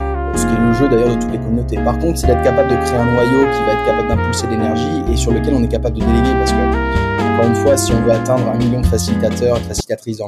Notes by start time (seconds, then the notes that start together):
Already playing: C#2 G3 C#4 F4 G4 A#4
0.15 F4
0.33 F1 F3 A#3 D#4 G#4
1.05 A#3 D#4 G#4
1.29 C2 C3
1.76 A#3 D#4 G#4
2.23 D#2 D#3 C#4 F4
2.28 G4
2.69 C#4 F4 G#4
2.98 A#4
3.17 A#1 A#2
3.41 C#4 F4 G#4
3.88 A#3 D#4 G#4
4.12 F2 F3 A#4
4.40 G4
4.59 A#3 D#4
5.06 C2 C3
5.29 A#3 D#4 G#4
6.00 C2 C3 G3 A#3 E4, kick, snare
6.05 G4
6.24 snare
6.47 G3 A#3 E4, cross-stick, snare
6.71 A#4, kick, snare
6.94 G2, kick, snare
7.17 G3 A#3 E4, cross-stick, snare
7.22 G#4
7.42 G4, snare
7.66 F4, kick, snare
7.89 A#1 A#2 G#3 B3 D4, kick, cross-stick, snare
8.13 snare
8.36 G#3 B3 D4, snare
8.60 kick, cross-stick, snare
8.83 F2 F3, kick, snare
9.07 G#3 B3 D4, snare
9.31 cross-stick, snare
9.54 kick, snare
9.77 snare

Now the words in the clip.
ce qui est le jeu d'ailleurs de toutes les communautés. Par contre, c'est d'être capable de créer un noyau qui va être capable d'impulser l'énergie et sur lequel on est capable de déléguer parce que, encore une fois, si on veut atteindre un million de facilitateurs et de facilitatrices dans